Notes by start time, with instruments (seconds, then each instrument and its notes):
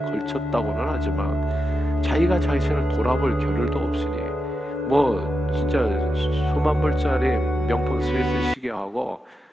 Already playing: ambient pad D3 D4 F#4 C#5 E5, synth drone D3, glass harmonica C#5
0.04 sub bass D2
1.35 ambient pad G#4
2.07 ambient pad B4
4.58 sub bass D2
5.15 ambient pad F#5
5.26 ambient pad F#4
8.01 cello B3